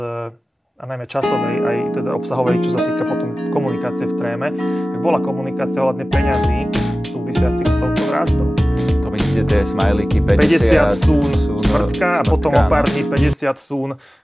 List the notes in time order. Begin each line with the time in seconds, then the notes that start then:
1.21 F3 G#3 A#3 C#4 D#4 G#4
2.46 F3 F4
2.77 D#4 D#5
3.06 F3 A#3 C#4 D#4 G#4
3.36 F3 A#3 C#4 D#4 G#4
3.67 F#3 B3 C#4 E4 A4
4.59 F#3 B3 C#4 E4 A4
6.11 D#2 F3 G#3 A#3 C#4 D#4 G#4, kick, closed hi-hat
6.32 snare
6.44 kick, closed hi-hat
6.74 A#1, snare, closed hi-hat
7.04 closed hi-hat
7.35 F3 F4, kick, closed hi-hat
7.65 A#1 D#4 D#5, kick, closed hi-hat
7.96 F3 A#3 C#4 D#4 G#4, snare, closed hi-hat
8.26 C#2 F3 A#3 C#4 D#4 G#4, kick, closed hi-hat
8.57 B1 F#3 B3 C#4 E4 A4, kick, closed hi-hat
8.77 snare
8.88 kick, closed hi-hat
9.18 F#1, snare, closed hi-hat
9.48 F#3 B3 C#4 E4 A4, kick, closed hi-hat
9.80 kick, closed hi-hat
10.11 F#1, kick, closed hi-hat
10.29 kick
10.41 snare, closed hi-hat
10.60 kick, snare
10.72 G#1, closed hi-hat
11.01 D#2 F3 A#3 C#4 D#4 G#4, kick, closed hi-hat
11.22 snare
11.33 kick, closed hi-hat
11.63 A#1, snare, closed hi-hat
11.94 closed hi-hat
12.25 kick, closed hi-hat
12.55 A#1, kick, closed hi-hat
12.85 F3 A#3 C#4 D#4 G#4, snare, closed hi-hat
13.16 C#2 F3 A#3 C#4 D#4 G#4, kick, open hi-hat